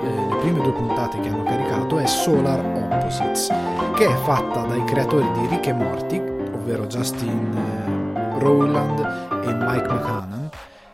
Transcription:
Already playing: A#4 G5 A#5
0.02 C3
0.17 A4 A5
0.32 G3 A#3 E4 C5 C6
0.60 G2 A#4 A#5
0.76 A4 A5
0.89 G3 A#3 E4 A#4 G5 A#5
1.18 G2
1.33 A4 A5
1.46 G3 C4 E4 G4 G5
1.61 A#4 A#5
1.76 C3
1.91 A4 A5
2.05 G3 C4 E4 G4 G5
2.19 F4 C5 F5
2.33 F2
2.63 A3 C4 F4
2.91 C2 F4 C5 F5
3.20 A3 C4 F4 G4 G5
3.50 F2 F4 F5
3.66 A4 A5
3.79 A3 D#4 F4 C5 C6
3.94 D5 D6
4.07 C2 C5 C6
4.23 A4 A5
4.36 A3 D#4 F4 C5 C6
4.51 A#4 F5 A#5
4.64 A#2
4.79 A4 A5
4.94 A#3 D4 F4 A#4 A#5
5.09 C5 C6
5.22 F2 A#4 A#5
5.38 A4 A5
5.51 A#3 D4 F4 G4 G5
5.67 F4 F5
5.80 C3 E4 C5 E5
6.10 G3 C4
6.39 G2
6.68 G3 C4
6.97 C3
7.27 A#1 A#2
7.57 A1 A2
7.87 G1 G2
8.16 A2 F4 F5
8.31 A4 A5
8.46 F3 C4 C5 C6
8.60 D5 D6
8.74 A2 C5 C6
8.89 A4 A5
9.03 F3 C4 F5 F6
9.31 G2 D5 D6
9.47 E5 E6
9.61 F3 G3 B3 F5 F6
9.77 E5 E6
9.90 D2 D5 D6
10.05 B4 B5

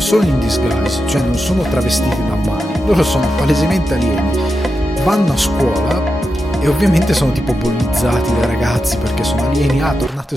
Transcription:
Already playing: E3 C#4 G#4 D#5
0.06 E3 C#4 E4 G#4, open hi-hat, shaker
0.21 C#2 E3 C#4, kick, open hi-hat, low woodblock, shaker
0.25 D#5
0.54 F#4, shaker
0.70 C#2, open hi-hat, low woodblock, shaker
0.86 E4, cross-stick, open hi-hat, shaker
1.17 C#2 C#5, kick, low woodblock, shaker
1.33 E3 G#3 C#4 D#5, open hi-hat, shaker
1.49 kick, open hi-hat, shaker
1.65 C#2 C#4, low woodblock
1.81 shaker
1.96 E3 C4 D#4, open hi-hat, shaker
2.12 G#1 C#4, cross-stick, open hi-hat, low woodblock, shaker
2.28 kick
2.42 E3 C#4 D#4, shaker
2.60 open hi-hat, low woodblock, shaker
2.73 C#2 D#3 G#3 C#4 D#4, kick, open hi-hat, low woodblock, shaker
2.77 D#4
3.07 C#5, shaker
3.23 C#2 G#3, open hi-hat, low woodblock, shaker
3.38 cross-stick, open hi-hat, shaker
3.55 C#4
3.70 C#2, kick, low woodblock, shaker
3.85 G#3 C#4 D#4 G#4, open hi-hat, shaker
4.01 C#4, open hi-hat, shaker
4.18 C#2, low woodblock
4.32 G#3 C#4 D#4 F#4, shaker
4.50 open hi-hat, shaker
4.64 G#1 D#4, cross-stick, open hi-hat, low woodblock, shaker
4.81 udu
4.96 C#5, shaker
5.12 G#3 C#4 F#4, open hi-hat, low woodblock, shaker
5.26 C#2 G#3 C#4 D#4, kick, open hi-hat, shaker
5.44 C#4
5.59 low woodblock, shaker
5.75 C#2 G#4, open hi-hat, shaker
5.91 C#4, cross-stick, open hi-hat, shaker
6.07 low woodblock
6.22 C#2 F#4, kick, shaker
6.38 G#3 C#4 D#4, open hi-hat, shaker
6.54 D#4, kick, open hi-hat, low woodblock, shaker
6.70 C#2
6.86 C#5, shaker
7.02 G#3, open hi-hat, low woodblock, shaker
7.17 G#1, cross-stick, open hi-hat, shaker
7.34 C#4, kick
7.48 low woodblock, shaker
7.65 G#4, open hi-hat, shaker
7.78 C#2 G#3 C#4 D#4, kick, open hi-hat, shaker
7.96 low woodblock
8.12 F#4, shaker
8.28 C#2, open hi-hat, shaker
8.43 D#4, cross-stick, open hi-hat, low woodblock, shaker
8.75 C#2 C#5, kick, shaker
8.91 G#3 C#4 D#4, open hi-hat, low woodblock, shaker
9.07 open hi-hat, shaker
9.23 C#2 C#4
9.37 G#3 C#4 D#4, low woodblock, shaker
9.55 G#4, open hi-hat, shaker
9.70 G#1 C#4, cross-stick, open hi-hat, shaker
9.86 udu, low woodblock
10.01 F#4, shaker

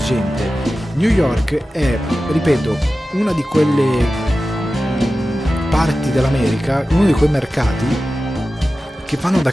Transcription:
Already playing: D2 D3 A3 D4 E4 G4 B4 E5
0.37 C2 C3 G3 C4, closed hi-hat
0.64 A1 A2 E3, snare, closed hi-hat
1.09 A1 A2 E3 A3, kick, closed hi-hat
1.37 kick, closed hi-hat
1.81 D2 D3 A3 C4 D4 C5, kick, closed hi-hat
2.08 F2 F3 C4 F4 D5, snare, closed hi-hat
2.54 D2 D3 A3, closed hi-hat
2.82 C5, kick, closed hi-hat
3.28 closed hi-hat
3.54 G#2 G#3 D#4 G#4, snare, closed hi-hat
4.00 A2 A3 E4 A4 D5, kick, closed hi-hat
4.27 A1 A2 E3 A3 E5, kick, closed hi-hat
4.72 C2 C3 G3 C4 G4 C5 G5, closed hi-hat
4.76 G5
5.00 snare, closed hi-hat
5.44 E2 E3 B3 E4 G4 A4 B4 E5, kick, closed hi-hat
5.48 E5
5.72 D2 D3 A3 D4 G5, kick, closed hi-hat
6.18 C2 C3 G3 C4, closed hi-hat
6.45 A1 A2 E3, snare, closed hi-hat
6.90 A1 A2 E3 A3 A5, kick, closed hi-hat
7.17 G5, kick, closed hi-hat
7.63 A1 A2 E3 A3, kick, closed hi-hat
7.90 C2 C3 G3 C4 G5, snare, closed hi-hat
8.34 A1 A2 E3 C#4 G4 A4 C#5, closed hi-hat
8.61 kick, closed hi-hat
9.07 closed hi-hat
9.34 D#2 D#3 A#3 D#4, snare, closed hi-hat

